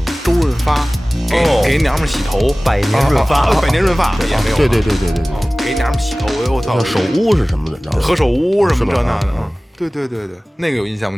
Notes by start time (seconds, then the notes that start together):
0.08 snare, closed hi-hat, ride bell
0.25 A#1, snare, open hi-hat, ride bell, shaker
0.34 shaker
0.42 kick, closed hi-hat, ride bell
0.51 shaker
0.59 snare, closed hi-hat, ride bell, shaker
0.68 kick, snare
0.77 snare, closed hi-hat, ride bell
0.94 kick, closed hi-hat, ride bell, shaker
1.11 A#1, closed hi-hat, ride bell
1.28 closed hi-hat, ride bell, shaker
1.37 snare
1.46 snare, closed hi-hat, ride bell
1.63 open hi-hat, ride bell, shaker
1.71 shaker
1.80 D#1, kick, closed hi-hat, ride bell
1.89 shaker
1.97 kick, snare, closed hi-hat, ride bell, shaker
2.06 snare
2.15 snare, closed hi-hat, ride bell
2.32 closed hi-hat, ride bell, shaker
2.40 kick
2.49 closed hi-hat, ride bell
2.66 kick, closed hi-hat, ride bell, shaker
2.84 snare, closed hi-hat, ride bell
3.01 A#1, snare, open hi-hat, ride bell, shaker
3.09 shaker
3.18 kick, closed hi-hat, ride bell
3.27 shaker
3.35 snare, closed hi-hat, ride bell, shaker
3.44 kick, snare
3.52 snare, closed hi-hat, ride bell
3.70 kick, closed hi-hat, ride bell, shaker
3.87 D#1, closed hi-hat, ride bell
4.04 closed hi-hat, ride bell, shaker
4.13 snare
4.21 snare, closed hi-hat, ride bell
4.30 snare
4.39 snare, open hi-hat, ride bell, shaker
4.47 snare, shaker
4.56 D#1 D#4 A#4 F5, kick, closed hi-hat, sub drop
4.65 shaker
4.73 kick, snare, closed hi-hat, shaker
4.82 snare
4.90 snare, closed hi-hat
5.08 closed hi-hat, shaker
5.16 kick
5.25 closed hi-hat
5.42 kick, closed hi-hat, shaker
5.51 shaker
5.59 snare, closed hi-hat
5.77 A#1, snare, closed hi-hat, shaker
5.85 shaker
5.94 kick, closed hi-hat
6.03 shaker
6.11 snare, closed hi-hat, shaker
6.20 kick, snare
6.28 snare, closed hi-hat
6.46 kick, closed hi-hat, shaker
6.63 closed hi-hat
6.80 closed hi-hat, shaker
6.89 snare, shaker
6.97 snare, closed hi-hat
7.15 closed hi-hat, shaker
7.23 shaker
7.32 kick, closed hi-hat
7.49 kick, closed hi-hat
7.66 closed hi-hat
7.84 closed hi-hat
7.92 kick
8.01 closed hi-hat
8.18 kick, closed hi-hat
8.35 closed hi-hat
8.53 closed hi-hat
8.70 kick, closed hi-hat
8.87 closed hi-hat
8.96 kick
9.04 closed hi-hat
9.21 kick, closed hi-hat
9.39 closed hi-hat
9.56 closed hi-hat
9.73 closed hi-hat
9.91 closed hi-hat